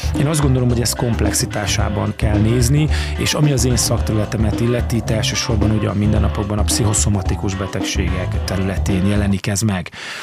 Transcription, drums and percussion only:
0.03 kick, closed hi-hat
0.15 snare
0.30 closed hi-hat
0.42 kick, closed hi-hat
0.58 closed hi-hat
0.70 closed hi-hat
0.97 closed hi-hat
1.13 snare, closed hi-hat
1.25 snare
1.52 open hi-hat
1.67 closed hi-hat
1.79 kick, closed hi-hat
2.06 closed hi-hat
2.22 kick, closed hi-hat
2.33 snare
2.49 closed hi-hat
2.61 kick, closed hi-hat
2.76 closed hi-hat
2.88 kick, closed hi-hat
3.15 closed hi-hat
3.31 snare, closed hi-hat
3.43 snare
3.58 kick
3.70 kick, open hi-hat
3.86 closed hi-hat
3.97 kick, closed hi-hat
4.13 closed hi-hat
4.24 closed hi-hat
4.40 kick, closed hi-hat
4.53 snare
4.67 closed hi-hat
4.79 kick, closed hi-hat
4.95 closed hi-hat
5.07 closed hi-hat
5.34 closed hi-hat
5.50 snare, closed hi-hat
5.61 snare
5.89 open hi-hat
6.04 closed hi-hat
6.16 kick, closed hi-hat
6.43 closed hi-hat
6.58 kick, closed hi-hat
6.71 snare
6.86 closed hi-hat
6.98 kick, closed hi-hat
7.13 closed hi-hat
7.26 kick, closed hi-hat
7.41 closed hi-hat
7.53 closed hi-hat
7.68 snare, closed hi-hat
7.80 snare
7.95 kick, closed hi-hat
8.07 kick, open hi-hat
8.23 closed hi-hat
8.34 kick, closed hi-hat
8.61 closed hi-hat
8.77 kick, closed hi-hat
8.89 snare
9.04 closed hi-hat
9.16 kick, closed hi-hat

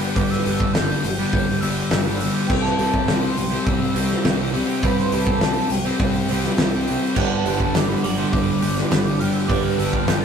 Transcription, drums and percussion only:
0.16 kick, open hi-hat
0.32 snare
0.46 open hi-hat
0.60 kick
0.75 snare, open hi-hat
1.04 open hi-hat
1.33 kick, open hi-hat
1.62 open hi-hat
1.91 snare, open hi-hat
2.20 open hi-hat
2.50 kick, crash
2.65 snare
2.79 open hi-hat
2.94 kick
3.08 snare, open hi-hat
3.37 open hi-hat
3.66 kick, open hi-hat
3.96 open hi-hat
4.10 snare
4.25 snare, open hi-hat
4.54 open hi-hat
4.83 kick, open hi-hat
4.98 snare
5.12 open hi-hat
5.27 kick
5.41 snare, open hi-hat
5.70 open hi-hat
5.99 kick, open hi-hat
6.28 open hi-hat
6.44 snare
6.58 snare, open hi-hat
6.87 open hi-hat
7.16 kick, crash
7.46 open hi-hat
7.60 kick
7.74 snare, open hi-hat, tambourine
8.04 open hi-hat
8.33 kick, open hi-hat
8.62 open hi-hat
8.78 snare
8.91 snare, open hi-hat, tambourine
9.21 open hi-hat
9.50 kick, open hi-hat
9.79 open hi-hat
9.93 kick
10.08 snare, open hi-hat, tambourine

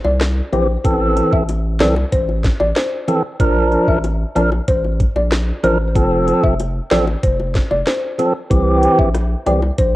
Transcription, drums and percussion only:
0.05 high bongo
0.21 cross-stick, snare, closed hi-hat, high bongo
0.53 closed hi-hat, low bongo
0.85 kick, closed hi-hat
1.17 closed hi-hat, high bongo
1.33 kick
1.49 closed hi-hat, high bongo
1.80 cross-stick, snare, closed hi-hat, low bongo
1.96 high bongo
2.12 kick, closed hi-hat
2.29 high bongo
2.44 kick, snare, closed hi-hat
2.60 high bongo
2.76 cross-stick, snare, closed hi-hat, high bongo
3.08 closed hi-hat, low bongo
3.40 kick, closed hi-hat
3.72 closed hi-hat, high bongo
3.88 kick
4.04 closed hi-hat, high bongo
4.36 closed hi-hat, low bongo
4.52 high bongo
4.68 kick, closed hi-hat
4.84 high bongo
5.00 kick, closed hi-hat
5.16 high bongo
5.32 cross-stick, snare, closed hi-hat, high bongo
5.64 closed hi-hat, low bongo
5.95 kick, closed hi-hat
6.27 closed hi-hat, high bongo
6.43 kick
6.59 closed hi-hat, high bongo
6.91 cross-stick, snare, closed hi-hat, low bongo
7.07 high bongo
7.23 kick, closed hi-hat
7.40 high bongo
7.55 kick, snare, closed hi-hat
7.71 high bongo
7.87 cross-stick, snare, closed hi-hat, high bongo
8.19 closed hi-hat, low bongo
8.51 kick, closed hi-hat
8.83 closed hi-hat
8.99 kick
9.14 cross-stick, closed hi-hat, high bongo
9.46 closed hi-hat, low bongo
9.62 high bongo
9.78 kick, closed hi-hat

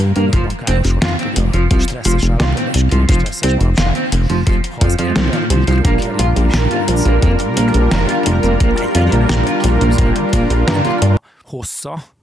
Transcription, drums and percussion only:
0.16 closed hi-hat
0.33 kick, closed hi-hat
0.50 closed hi-hat
0.67 closed hi-hat
0.85 closed hi-hat
1.02 snare, closed hi-hat
1.19 closed hi-hat
1.36 closed hi-hat
1.53 closed hi-hat
1.71 kick, closed hi-hat
1.88 closed hi-hat
2.05 closed hi-hat
2.23 closed hi-hat
2.40 snare, closed hi-hat
2.57 closed hi-hat
2.74 closed hi-hat
2.91 closed hi-hat
3.09 kick, closed hi-hat
3.26 closed hi-hat
3.43 closed hi-hat
3.61 closed hi-hat
3.78 snare, closed hi-hat
3.95 closed hi-hat
4.12 closed hi-hat
4.30 closed hi-hat
4.47 kick, closed hi-hat
4.64 closed hi-hat
4.81 kick, closed hi-hat
4.99 closed hi-hat
5.16 snare, closed hi-hat
5.33 snare, closed hi-hat
5.50 closed hi-hat
5.67 closed hi-hat
5.85 kick, closed hi-hat
6.02 closed hi-hat
6.19 closed hi-hat
6.36 closed hi-hat
6.54 snare, closed hi-hat
6.71 closed hi-hat
6.88 closed hi-hat
7.05 closed hi-hat
7.22 kick, closed hi-hat
7.40 closed hi-hat
7.57 closed hi-hat
7.74 closed hi-hat
7.91 snare, closed hi-hat
8.09 closed hi-hat
8.26 closed hi-hat
8.43 closed hi-hat
8.60 kick, closed hi-hat
8.78 closed hi-hat
8.95 closed hi-hat
9.12 closed hi-hat
9.29 snare, closed hi-hat
9.47 closed hi-hat
9.64 closed hi-hat
9.81 closed hi-hat
9.98 kick, closed hi-hat
10.16 closed hi-hat
10.33 kick, closed hi-hat
10.50 closed hi-hat
10.68 snare, closed hi-hat
10.85 snare, closed hi-hat
11.02 closed hi-hat

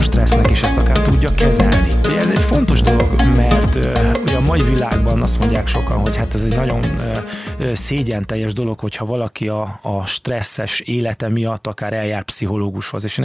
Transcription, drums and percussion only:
0.00 closed hi-hat, low conga, cabasa
0.13 muted conga, high conga, cabasa
0.32 closed hi-hat, high conga, cabasa, low woodblock
0.45 kick, cross-stick, cabasa
0.64 closed hi-hat, cabasa, low woodblock
0.77 cabasa
0.96 closed hi-hat, low conga, cabasa
1.08 kick, cabasa
1.28 closed hi-hat, cabasa
1.41 muted conga, cabasa
1.59 cross-stick, closed hi-hat, high conga, low conga, cabasa, low woodblock
1.72 kick, cabasa
1.92 closed hi-hat, cabasa
2.05 high conga, cabasa
2.23 closed hi-hat, muted conga, cabasa
2.36 kick, cabasa
2.55 closed hi-hat, low conga, cabasa
2.68 muted conga, high conga, cabasa
2.87 closed hi-hat, high conga, cabasa, low woodblock
3.00 kick, cross-stick, cabasa
3.19 closed hi-hat, cabasa, low woodblock
3.33 cabasa
3.51 closed hi-hat, low conga, cabasa
3.64 kick, muted conga, cabasa
3.83 closed hi-hat, high conga, cabasa
3.95 muted conga, cabasa, low woodblock
4.15 cross-stick, closed hi-hat, cabasa
4.28 kick, cabasa
4.46 closed hi-hat, muted conga, cabasa
4.60 cabasa
4.78 closed hi-hat, muted conga, cabasa
4.91 kick, cabasa
5.10 closed hi-hat, low conga, cabasa
5.24 muted conga, high conga, cabasa
5.42 closed hi-hat, high conga, cabasa, low woodblock
5.55 kick, cross-stick, cabasa
5.74 closed hi-hat, cabasa, low woodblock
5.88 cabasa
6.06 closed hi-hat, low conga, cabasa
6.19 kick, cabasa
6.38 closed hi-hat, cabasa
6.50 muted conga, cabasa
6.70 cross-stick, closed hi-hat, high conga, low conga, cabasa, low woodblock
6.83 kick, cabasa
7.02 closed hi-hat, cabasa
7.14 high conga, cabasa
7.33 closed hi-hat, muted conga, cabasa
7.47 kick, cabasa
7.65 closed hi-hat, low conga, cabasa
7.78 muted conga, high conga, cabasa
7.97 closed hi-hat, high conga, cabasa, low woodblock
8.10 kick, cross-stick, cabasa
8.30 closed hi-hat, cabasa, low woodblock
8.44 cabasa
8.62 closed hi-hat, low conga, cabasa
8.74 kick, muted conga, cabasa
8.93 closed hi-hat, high conga, cabasa
9.06 muted conga, cabasa, low woodblock
9.26 cross-stick, closed hi-hat, cabasa
9.38 kick, cabasa
9.58 closed hi-hat, muted conga, cabasa
9.71 cabasa
9.89 closed hi-hat, muted conga, cabasa

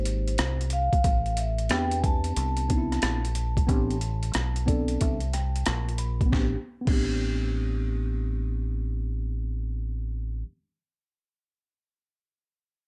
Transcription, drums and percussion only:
0.05 closed hi-hat
0.28 closed hi-hat
0.38 cross-stick, closed hi-hat
0.61 closed hi-hat
0.70 closed hi-hat
0.93 kick, closed hi-hat
1.04 kick, closed hi-hat
1.26 closed hi-hat
1.37 closed hi-hat
1.58 closed hi-hat
1.69 cross-stick, closed hi-hat
1.91 closed hi-hat
2.04 kick, closed hi-hat
2.24 closed hi-hat
2.36 closed hi-hat
2.57 closed hi-hat
2.70 kick, closed hi-hat
2.92 cross-stick, closed hi-hat
3.02 cross-stick, closed hi-hat
3.25 closed hi-hat
3.35 closed hi-hat
3.57 kick, closed hi-hat
3.69 kick, closed hi-hat
3.91 closed hi-hat
4.01 closed hi-hat
4.23 closed hi-hat
4.34 cross-stick, closed hi-hat
4.56 closed hi-hat
4.68 kick, closed hi-hat
4.88 closed hi-hat
5.01 kick, closed hi-hat
5.20 closed hi-hat
5.33 cross-stick, closed hi-hat
5.56 closed hi-hat
5.66 cross-stick, closed hi-hat
5.89 closed hi-hat
5.98 closed hi-hat
6.21 kick, closed hi-hat
6.33 kick, snare
6.87 kick, crash

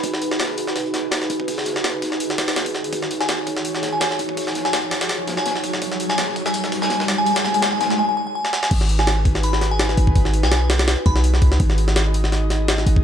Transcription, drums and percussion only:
0.03 kick, closed hi-hat, open hi-hat
0.14 snare
0.22 closed hi-hat, open hi-hat
0.31 snare
0.39 snare, closed hi-hat, open hi-hat
0.49 snare
0.58 closed hi-hat, open hi-hat
0.67 snare
0.76 snare, closed hi-hat, open hi-hat
0.86 closed hi-hat
0.94 snare, closed hi-hat, open hi-hat
1.11 snare, closed hi-hat, open hi-hat
1.21 snare, closed hi-hat
1.30 closed hi-hat, open hi-hat
1.40 kick
1.48 kick, open hi-hat
1.58 snare
1.65 snare, closed hi-hat, open hi-hat
1.76 snare
1.84 snare, closed hi-hat, open hi-hat
2.02 kick, snare, closed hi-hat, open hi-hat
2.12 snare
2.20 closed hi-hat, open hi-hat
2.30 snare
2.38 snare, closed hi-hat, open hi-hat
2.48 snare, open hi-hat
2.56 snare, closed hi-hat, open hi-hat
2.66 kick, open hi-hat
2.74 snare, closed hi-hat
2.84 open hi-hat
2.93 kick, closed hi-hat, open hi-hat
3.02 snare
3.11 closed hi-hat, open hi-hat
3.21 snare
3.28 snare, closed hi-hat, open hi-hat
3.38 snare
3.47 kick, closed hi-hat, open hi-hat
3.57 snare
3.65 closed hi-hat, open hi-hat
3.75 snare, closed hi-hat
3.83 snare, closed hi-hat, open hi-hat
4.01 snare, closed hi-hat, open hi-hat
4.11 snare, closed hi-hat
4.19 closed hi-hat, open hi-hat
4.29 kick
4.37 kick, open hi-hat
4.47 snare
4.55 snare, closed hi-hat, open hi-hat
4.65 snare
4.73 snare, closed hi-hat, open hi-hat
4.91 snare, closed hi-hat, open hi-hat
5.01 snare, open hi-hat
5.09 snare, closed hi-hat, open hi-hat
5.28 kick, snare, closed hi-hat, open hi-hat
5.37 snare
5.46 snare, closed hi-hat, open hi-hat
5.55 snare
5.64 kick, closed hi-hat, open hi-hat
5.73 snare
5.82 kick, closed hi-hat, open hi-hat
5.92 snare
6.00 closed hi-hat, open hi-hat
6.10 snare
6.18 snare, closed hi-hat, open hi-hat
6.28 snare
6.36 kick, closed hi-hat, open hi-hat
6.46 snare
6.54 closed hi-hat, open hi-hat
6.64 snare, closed hi-hat
6.72 kick, snare, closed hi-hat, open hi-hat
6.82 snare
6.90 snare, closed hi-hat, open hi-hat
7.00 snare, closed hi-hat
7.08 snare, closed hi-hat, open hi-hat
7.26 open hi-hat
7.36 snare, open hi-hat
7.44 snare, closed hi-hat
7.54 open hi-hat
7.62 snare, closed hi-hat, open hi-hat
7.80 snare, closed hi-hat, open hi-hat
7.90 snare
8.45 snare
8.53 snare
8.63 snare
8.71 kick, open hi-hat, crash
8.81 snare
8.89 open hi-hat
8.99 snare
9.07 snare, open hi-hat
9.25 kick, open hi-hat
9.35 snare
9.43 open hi-hat
9.53 snare
9.61 snare, open hi-hat
9.79 snare, open hi-hat
9.89 snare
9.97 open hi-hat
10.07 kick
10.15 kick, open hi-hat
10.25 snare
10.34 open hi-hat
10.43 snare
10.52 snare, open hi-hat
10.70 snare, open hi-hat
10.79 snare, open hi-hat
10.88 snare, open hi-hat
11.06 kick, open hi-hat
11.16 snare
11.24 open hi-hat
11.34 snare
11.42 kick, open hi-hat
11.52 snare
11.60 kick, open hi-hat
11.70 snare
11.78 open hi-hat
11.88 snare
11.96 snare, open hi-hat
12.14 open hi-hat
12.24 snare
12.32 snare, open hi-hat
12.50 snare, open hi-hat
12.68 snare, open hi-hat
12.78 snare
12.87 open hi-hat
12.96 kick

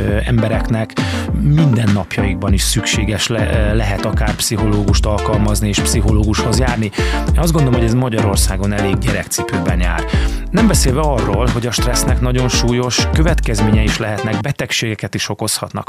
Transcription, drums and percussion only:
0.98 snare, clap
1.58 snare
1.73 cross-stick
1.88 snare, clap
2.48 kick
3.53 kick
4.13 kick
4.28 snare, clap
4.73 snare
4.88 kick, closed hi-hat
5.03 closed hi-hat
5.18 closed hi-hat
5.33 kick
5.48 closed hi-hat
5.78 snare, clap, closed hi-hat
5.93 kick
6.08 kick, closed hi-hat
6.23 closed hi-hat
6.38 snare, closed hi-hat
6.53 kick, cross-stick
6.68 snare, clap, closed hi-hat
6.83 closed hi-hat
6.98 closed hi-hat
7.28 kick, closed hi-hat
7.43 closed hi-hat
7.59 closed hi-hat
7.88 closed hi-hat
8.18 closed hi-hat
8.34 kick
8.48 closed hi-hat
8.63 closed hi-hat
8.78 closed hi-hat
8.93 kick, cross-stick
9.08 snare, clap, closed hi-hat
9.23 closed hi-hat
9.38 closed hi-hat
9.54 snare
9.68 kick, closed hi-hat
9.83 closed hi-hat
9.98 closed hi-hat
10.14 kick
10.28 closed hi-hat
10.58 snare, clap, closed hi-hat
10.74 kick
10.88 kick, closed hi-hat
11.04 closed hi-hat
11.18 snare, closed hi-hat
11.33 kick, cross-stick
11.48 snare, clap, closed hi-hat
11.63 closed hi-hat
11.78 closed hi-hat
12.08 kick, closed hi-hat
12.38 closed hi-hat
12.68 closed hi-hat
12.83 closed hi-hat
12.98 closed hi-hat
13.14 kick
13.28 closed hi-hat
13.43 closed hi-hat
13.58 closed hi-hat
13.73 kick
13.88 snare, clap, closed hi-hat
14.18 closed hi-hat
14.33 snare

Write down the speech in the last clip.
embereknek minden napjaikban is szükséges le, lehet akár pszichológust alkalmazni és pszichológushoz járni. Én azt gondolom, hogy ez Magyarországon elég gyerekcipőben jár. Nem beszélve arról, hogy a stressznek nagyon súlyos következménye is lehetnek, betegségeket is okozhatnak.